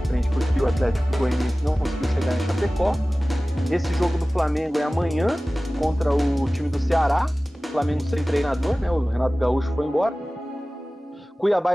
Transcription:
<<
  \new Staff \with { instrumentName = "String machine" } { \time 4/4 \key cis \phrygian \tempo 4 = 166 <a d' fis' a'>2~ <a d' fis' a'>8 <a d' fis' a'>16 r4 r16 | <a d' fis' a'>2~ <a d' fis' a'>8 <a d' fis' a'>16 <a d' fis' a'>4~ <a d' fis' a'>16 | <b cis' e' gis'>2~ <b cis' e' gis'>8 <b cis' e' gis'>16 r4 r16 | <b cis' e' gis'>2.~ <b cis' e' gis'>8 <b cis' e' gis'>8 |
<b cis' e' gis'>2~ <b cis' e' gis'>8 <b cis' e' gis'>16 r4 r16 | <b cis' e' gis'>2.~ <b cis' e' gis'>8 <b cis' e' gis'>8 | <b cis' e' gis'>1~ | <b cis' e' gis'>1 | }
  \new Staff \with { instrumentName = "808-style bass" } { \clef bass \time 4/4 \key cis \phrygian cis,4. cis,16 e,8. cis,4.~ | cis,8 r4 cis,16 e,8. fis,8 cis,4 | cis,4. e,16 e,8. cis,4.~ | cis,8 r4 e,16 e,8. r8 gis,,4 |
cis,4. e,16 e,8. cis,4.~ | cis,8 r4 e,16 e,4~ e,16 b,,8 cis,8 | cis,2. r4 | r1 | }
  \new DrumStaff \with { instrumentName = "Drums" } \drummode { \time 4/4 <hh bd>8 hh16 sn16 <hh sn>16 bd16 hh16 sn16 <hh bd>8 <hh sn>8 <hh sn>16 sn16 <hh sn>16 <hh sn>16 | hh16 hh16 <hh bd>16 bd16 <hh sn>8 <hh sn>8 <hh sn>16 <hh sn>16 <hh sn>16 <hh sn>16 <hh sn>16 bd16 hh16 sn16 | <hh bd>8 hh16 sn16 <hh sn>16 bd16 hh16 sn16 <hh bd>8 <hh sn>16 <hh sn>16 <hh sn>16 sn16 hh16 hh16 | hh16 hh16 <hh bd>16 bd16 <hh sn>8 hh16 bd16 hh16 hh16 sn16 hh16 sn16 sn16 hh16 sn16 |
<hh bd>8 hh16 sn16 <hh sn>16 bd16 hh16 sn16 <hh bd>8 <hh sn>8 <hh sn>16 sn16 hh16 hh16 | hh16 hh16 <hh bd>16 bd16 <hh sn>8 hh16 bd16 hh16 hh16 <hh sn>16 sn16 <hh sn>8 hh16 <hh sn>16 | bd4 r4 r4 r4 | r4 r4 r4 r4 | }
>>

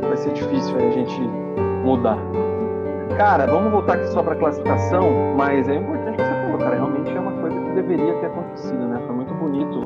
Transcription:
\new Staff \with { instrumentName = "Nylon-string guitar" } { \time 2/4 \key d \mixolydian \tempo 4 = 77 << { a'8 b'8 a'4 | g'8 fis'8 a'4 | \key d \phrygian c''8 d''8 c''4 | bes'8 a'8 bes'4 |
c''8 d''8 c''8 bes'8 | a'4 r4 | } \\ { \tuplet 3/2 { d8 d'8 fis8 e8 fis8 d'8 } | \tuplet 3/2 { fis,8 d'8 a8 g8 a8 d'8 } | \tuplet 3/2 { fis,8 d'8 a8 g8 a8 d'8 } | \tuplet 3/2 { g,8 d'8 g8 f8 g8 d'8 } |
\tuplet 3/2 { c8 ees'8 g8 f8 g8 ees'8 } | \tuplet 3/2 { d8 g8 <g d'>8 d8 fis8 <fis d'>8 } | } >> }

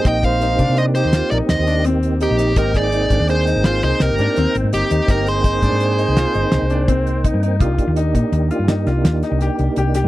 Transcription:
<<
  \new Staff \with { instrumentName = "Lead electric guitar" } { \time 7/4 \key c \minor \tempo 4 = 167 g''8 f''4. ees''8 c''4 d''8 ees''4 r4 g'4 | bes'8 d''4. c''4 c''8 c''8 bes'4. r8 g'4 | bes'8 c''1~ c''4. r4 | r1. r4 | }
  \new Staff \with { instrumentName = "Flugelhorn" } { \time 7/4 \key c \minor ees''8 c''4. c''8 g'4 bes'8 c''4 r4 ees'4 | g'8 aes'4. aes'4 aes'8 aes'8 g'4. r8 ees'4 | g'8 aes'1~ aes'4. r4 | r1. r4 | }
  \new Staff \with { instrumentName = "Grand piano" } { \time 7/4 \key c \minor ees'4 ees'8 d'4 ees'8 f'8 ees'4 d'8 c'4 ees'8 ees'8 | ees'4 ees'8 d'4 ees'8 f'8 ees'4 d'8 c'4 ees'8 ees'8 | ees'4 ees'8 d'4 ees'8 f'8 ees'4 d'8 c'4 ees'8 ees'8 | f'4 ees'8 ees'4 f'8 ees'8 f'4 ees'8 g'4 g'8 g'8 | }
  \new Staff \with { instrumentName = "Tonewheel organ" } { \time 7/4 \key c \minor <bes c' ees' g'>1.~ <bes c' ees' g'>4 | <bes c' ees' g''>1.~ <bes c' ees' g''>4~ | <bes c' ees' g''>1.~ <bes c' ees' g''>4 | <bes d' ees' g'>1.~ <bes d' ees' g'>4 | }
  \new Staff \with { instrumentName = "Fingered electric bass" } { \clef bass \time 7/4 \key c \minor bes,,4. c16 c4 ees,8 r16 bes,,16 r16 ees,16 ees,2 bes,,8. | aes,,4. aes,,16 ees,4 aes,,8. c,16 r16 c,16 g,,16 aes,16 r16 ees,16 r16 aes,,16 aes,16 g,,16 r16 ees,16 r16 | g,,4. aes,16 aes,4 c,8 r16 g,,16 r16 c,16 c,2 g,8. | c,8 r16 ees,8. bes,16 r16 ees,8 r16 g,8. c,8 ees,8 r16 c,8 r16 c,16 r16 c,8. g,16 | }
  \new DrumStaff \with { instrumentName = "Drums" } \drummode { \time 7/4 <hh bd>8 <hh bd>8 <hh sn>8 <hh bd>8 hh8 hh8 <hh sn>8 hh8 <hh sn>8 hh8 hh8 hh8 hh8 <hh sn>8 | <hh bd>8 <hh bd sn>8 hh8 <hh bd>8 hh8 <hh sn>8 <hh sn>8 <hh sn>8 <hh sn>8 hh8 hh8 hh8 hh8 hh8 | <hh bd>8 hh8 <hh bd>8 <hh bd>8 hh8 hh8 <hh sn>8 hh8 <hh sn>8 hh8 <hh bd>8 hh8 <hh bd>8 hh8 | <hh bd>8 <hh bd>8 hh8 <hh bd>8 hh8 hh8 <hh sn>8 <hh sn>8 <hh sn>8 <hh sn>8 <hh sn>8 hh8 hh8 <hh sn>8 | }
>>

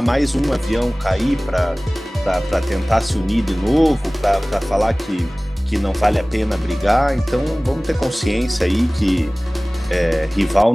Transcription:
<<
  \new Staff \with { instrumentName = "Digital synth lead" } { \time 4/4 \key a \dorian \tempo 4 = 158 r4. c''16 c''16 r8. c''8 r8. | r8. a'8. d''8 c''4. r8 | r1 | r1 |
r4. d''16 d''16 r8. d''8 r8. | r8. b'16 b'16 r16 fis'8. r4. r16 | r1 | }
  \new Staff \with { instrumentName = "Tine electric piano" } { \time 4/4 \key a \dorian <c' d' g' a' b'>8 r2. <c' d' g' a' b'>8 | <c' d' g' a' b'>8 r2. r8 | <c' d' g' a' b'>8 r2. <c' d' g' a' b'>8 | <c' d' g' a' b'>8 r2. r8 |
<d' e' a' b' cis''>8 r2. <d' e' a' b' cis''>8 | <d' e' a' b' cis''>8 r2. r8 | <d' e' a' b' cis''>8 r2. <d' e' a' b' cis''>8 | }
  \new Staff \with { instrumentName = "String section" } { \time 4/4 \key a \dorian <g c' d' e' b'>2. <g c' d' e' b'>4 | <g c' d' e' b''>2. <g c' d' e' b'>4 | <g c' d' e' b'>2. <g c' d' e' b'>4 | <g c' d' e' b'>2. r16 <g c' d' e' b'>16 r8 |
<a d' e' fis' cis''>2. <a d' e' fis' cis''>4 | <a d' e' fis' cis''>2. <a d' e' fis' cis''>4 | <a d' e' fis' cis''>2. <a d' e' fis' cis''>4 | }
  \new Staff \with { instrumentName = "Sub bass" } { \clef bass \time 4/4 \key a \dorian a,,4.~ a,,16 g,,2~ g,,16~ | g,,8. r4 g,,8. c,4 a,,8 | a,,4.~ a,,16 g,,2~ g,,16~ | g,,8. r4 g,,8. c,4 b,,8 |
b,,4.~ b,,16 a,,2~ a,,16~ | a,,8. r4 a,,8. d,4 b,,8 | b,,4.~ b,,16 a,,2~ a,,16 | }
  \new DrumStaff \with { instrumentName = "Drums" } \drummode { \time 4/4 <hho bd tamb>8 <hho tamb>16 <hh sn>16 <hho sn tamb>16 sn16 <hho sn tamb>16 hh16 <hho tamb>16 hh16 <hho tamb>16 <hh bd>16 <hho sn tamb>16 sn16 <hho tamb>8 | <hho bd tamb>8 <hho sn tamb>16 <hh bd>16 <hho sn tamb>16 sn16 <hho bd tamb>16 sn16 <hho tamb>16 sn16 <hho sn tamb>16 <hho sn>32 <hho sn>32 <hho sn tamb>16 sn16 <hho bd tamb>16 <hho sn tamb>16 | <hho bd tamb>8 <hho tamb>16 <hh sn>16 <hho sn tamb>16 sn16 <hho sn tamb>16 hh16 <hho tamb>16 hh16 <hho sn tamb>16 <hho sn>16 <hho sn tamb>16 <hho sn>16 <hho sn tamb>16 <hho sn>16 | <hho sn tamb>8 <hho sn tamb>16 <hh bd>16 <hho sn tamb>16 sn16 <hho bd tamb>16 sn16 tamb8 <hho tamb>16 hh16 <hho sn tamb>16 sn16 <hho sn tamb>16 <hho sn>16 |
<hho bd tamb>8 <hho tamb>16 <hh sn>16 <hho sn tamb>16 sn16 <hho sn tamb>16 hh16 <hho tamb>16 hh16 <hho tamb>16 <hh bd>16 <hho sn tamb>16 sn16 <hho tamb>8 | <hho bd tamb>8 <hho sn tamb>16 <hh bd>16 <hho sn tamb>16 sn16 <hho bd tamb>16 sn16 <hho tamb>16 sn16 <hho sn tamb>16 <hho sn>32 <hho sn>32 <hho sn tamb>16 sn16 <hho bd tamb>16 <hho sn tamb>16 | <hho bd tamb>8 <hho tamb>16 <hh sn>16 <hho sn tamb>16 sn16 <hho sn tamb>32 <sn tamb>32 <hh sn tamb>16 <hho tamb>16 hh16 <hho sn tamb>16 <hh sn>16 <hho sn tamb>16 <hho sn>16 <hho sn tamb>8 | }
>>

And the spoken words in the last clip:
mais um avião cair para tentar se unir de novo, para falar que, que não vale a pena brigar. Então vamos ter consciência aí que é, rival